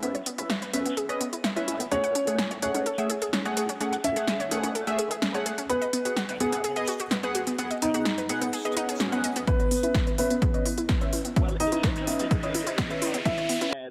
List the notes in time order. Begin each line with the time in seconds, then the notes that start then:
0.03 B3 C#4 B4 E5, closed hi-hat
0.15 C#5, closed hi-hat
0.26 B3, closed hi-hat
0.38 C#4 E4 B4 E5, closed hi-hat
0.50 E5, snare, closed hi-hat
0.62 B4, closed hi-hat
0.73 B3 C#4 B4 E5, closed hi-hat
0.86 B3, closed hi-hat
0.97 G#4, closed hi-hat
1.09 C#4 B4 C#5 D#5, closed hi-hat
1.21 B3, closed hi-hat
1.33 E4, closed hi-hat
1.44 E5, snare, closed hi-hat
1.56 C#4 E4 B4 E5, closed hi-hat
1.68 E4, closed hi-hat
1.80 B3, closed hi-hat
1.91 A3 C#4 G#4 C#5 F#5, closed hi-hat
2.04 F#5, closed hi-hat
2.15 C#4, closed hi-hat
2.27 A3 G#4 F#5, closed hi-hat
2.39 G#5, snare, closed hi-hat
2.51 C#5, closed hi-hat
2.62 A3 C#4 G#4 C#5 F#5, closed hi-hat
2.75 C#4, closed hi-hat
2.86 A4, closed hi-hat
2.98 A3 G#4 E5 F#5, closed hi-hat
3.10 G#4, closed hi-hat
3.22 G#4, closed hi-hat
3.33 C#4, snare, closed hi-hat
3.45 A3 G#4 C#5 F#5, closed hi-hat
3.57 G#4, closed hi-hat
3.69 C#4, closed hi-hat
3.81 A3 C#4 G#4 F#5, closed hi-hat
3.93 F#5, closed hi-hat
4.04 C#4 E5, closed hi-hat
4.16 A3 G#4 F#5, closed hi-hat
4.28 G#5, snare, closed hi-hat
4.40 C#5, closed hi-hat
4.51 A3 C#4 G#4 F#5, closed hi-hat
4.63 C#4, closed hi-hat
4.75 A4, closed hi-hat
4.87 A3 G#4 E5 F#5, closed hi-hat
4.99 G#4, closed hi-hat
5.11 G#4, closed hi-hat
5.22 C#4, snare, closed hi-hat
5.34 A3 G#4 C#5 F#5, closed hi-hat
5.46 G#4, closed hi-hat
5.58 C#4, closed hi-hat
5.69 B3 G#4 B4 F#5, closed hi-hat
5.82 D#5, closed hi-hat
5.93 B3, closed hi-hat
6.05 B3 F#4 G#4 F#5, closed hi-hat
6.17 F#5, snare, closed hi-hat
6.29 B4, closed hi-hat
6.40 B3 G#4 F#5, closed hi-hat
6.52 B3, closed hi-hat
6.64 G#4, closed hi-hat
6.76 B3 G#4 D#5, closed hi-hat
6.88 F#4, closed hi-hat
7.00 F#4, closed hi-hat
7.11 B3, snare, closed hi-hat
7.23 B3 G#4 B4 F#5, closed hi-hat
7.35 F#4, closed hi-hat
7.47 B3, closed hi-hat
7.58 B3 G#4 F#5, closed hi-hat
7.71 D#5, closed hi-hat
7.82 B3 D#4, closed hi-hat
7.94 B3 F#4 G#4 F#5, closed hi-hat
8.05 F#5, snare, closed hi-hat
8.18 B4, closed hi-hat
8.29 B3 G#4 F#5, closed hi-hat
8.42 B3, closed hi-hat
8.53 G#4, closed hi-hat, swell
8.65 B3 G#4 D#5, closed hi-hat
8.77 B3 D#4 G#4 F#5, closed hi-hat
8.89 G#4, closed hi-hat
9.00 F#4, snare, closed hi-hat
9.12 B3 G#4 F#5, closed hi-hat
9.24 D#5, closed hi-hat
9.36 B3, closed hi-hat
9.47 B3 C#4 B4 E5, kick, closed hi-hat, riser
9.60 C#5, closed hi-hat
9.71 B3, open hi-hat
9.83 C#4 E4 B4 E5, closed hi-hat
9.95 E5, kick, snare, closed hi-hat
10.07 B4, closed hi-hat
10.18 B3 C#4 B4 E5, open hi-hat
10.30 B3, closed hi-hat
10.42 G#4, kick, closed hi-hat
10.54 C#4 B4 C#5 D#5, closed hi-hat
10.66 E4, open hi-hat
10.78 E4, closed hi-hat
10.89 B3, kick, snare, closed hi-hat
11.01 C#4 B4 E5, closed hi-hat
11.13 E4, open hi-hat
11.25 B3, closed hi-hat
11.36 B3 C#4 B4 E5, kick, closed hi-hat
11.48 C#5, closed hi-hat
11.60 B3 D#4 D#5, open hi-hat
11.72 C#4 E4 B4 E5, closed hi-hat
11.83 E5, kick, snare, closed hi-hat
11.96 B4, closed hi-hat
12.07 B3 C#4 B4 E5, open hi-hat
12.19 B3, closed hi-hat
12.31 G#4, kick, closed hi-hat
12.43 C#4 B4 C#5 D#5, closed hi-hat
12.54 E4, open hi-hat
12.67 E4, closed hi-hat
12.78 B3, kick, snare, closed hi-hat
12.90 C#4 B4 E5, closed hi-hat
13.02 E4, open hi-hat
13.14 B3, closed hi-hat
13.25 B3 C#4 E4 B4 E5, kick, closed hi-hat
13.38 C#5, closed hi-hat
13.49 B3, open hi-hat
13.61 C#4 E4 B4 E5, closed hi-hat